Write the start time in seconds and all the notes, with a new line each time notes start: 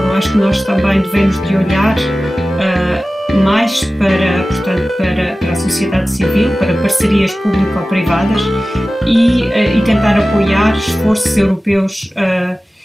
Already playing: D4 E4 G4 A4
0.25 D2
0.39 C5
0.51 C2
0.65 C5
0.78 D2
0.92 A4
1.16 D2 D4 E4 G4 A4
1.43 E2
1.69 D2 C4 E4 G4 A4
1.96 D2 B4
2.23 B4
2.37 E2
2.50 C5
2.75 D2
3.03 D5
3.29 D2 C4 E4 G4 C5
3.82 D2
4.08 E2 D4 F#4 G4 B4
4.36 A4
4.50 B1
4.63 B4
4.77 D2
4.89 B4
5.03 D2
5.16 G4
5.41 E2 D4 F#4 G4 B4
5.68 E2
5.94 C2
6.21 D2 C4 E4 G4 A4 B4
6.62 E2
6.76 C5
7.00 D2 A4
7.29 G4
7.53 D2 C4 E4 G4 A4
8.06 C2 D4 E4 G4 A4
8.35 A4
8.75 B1
8.87 C5
9.01 A1
9.14 C5
9.28 B1
9.41 C5
9.65 B1 D4 E4 G4 A4
9.93 C2 E5
10.19 D2 C4 E4 G4 A4 E5
10.46 D2 G4
10.87 E2
10.99 B4
11.25 D2
11.41 C5